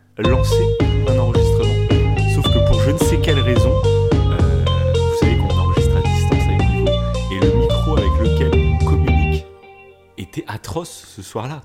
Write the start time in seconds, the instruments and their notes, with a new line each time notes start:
0.24 fingered electric bass G#1, clean electric guitar C5, kick, ride
0.52 clean electric guitar A#4, open hi-hat
0.80 fingered electric bass G#1, clean electric guitar G#4, kick, snare, ride
1.07 fingered electric bass G#1, clean electric guitar C5, open hi-hat
1.35 fingered electric bass G#1, clean electric guitar A#4, kick, ride
1.62 fingered electric bass G#1, clean electric guitar G#4, open hi-hat
1.89 fingered electric bass G#1, clean electric guitar G#4, kick, snare, ride
2.17 fingered electric bass G#1, clean electric guitar G4, open hi-hat
2.44 fingered electric bass G1, clean electric guitar D5, kick, ride
2.73 clean electric guitar C5, open hi-hat
3.00 fingered electric bass G1, clean electric guitar A#4, kick, snare, ride
3.27 fingered electric bass G1, clean electric guitar D5, open hi-hat
3.56 fingered electric bass G1, clean electric guitar C5, kick, ride
3.82 fingered electric bass G1, clean electric guitar A#4, open hi-hat
4.12 fingered electric bass G1, clean electric guitar G#4, kick, snare, ride
4.39 fingered electric bass F1, kick, open hi-hat
4.67 clean electric guitar C5, ride
4.94 clean electric guitar A#4, open hi-hat
5.22 fingered electric bass F1, clean electric guitar G#4, kick, snare, ride
5.49 fingered electric bass F1, clean electric guitar C5, open hi-hat
5.77 fingered electric bass F1, clean electric guitar A#4, kick, ride
6.05 fingered electric bass F1, clean electric guitar G#4, open hi-hat
6.32 fingered electric bass F1, clean electric guitar G#4, kick, snare, ride
6.59 fingered electric bass A#1, clean electric guitar G4, kick, open hi-hat
6.87 clean electric guitar D5, ride
7.14 clean electric guitar C5, open hi-hat
7.42 fingered electric bass A#1, clean electric guitar A#4, kick, snare, ride
7.69 fingered electric bass A#1, clean electric guitar D5, open hi-hat
7.97 fingered electric bass D#2, clean electric guitar C5, kick, snare, ride
8.24 fingered electric bass D#2, clean electric guitar A#4, open hi-hat, high tom
8.52 fingered electric bass D#2, clean electric guitar G4, kick, mid tom, ride
8.67 mid tom
8.80 fingered electric bass D#2, floor tom, open hi-hat
8.94 floor tom
9.07 fingered electric bass D#2, clean electric guitar G4, kick, floor tom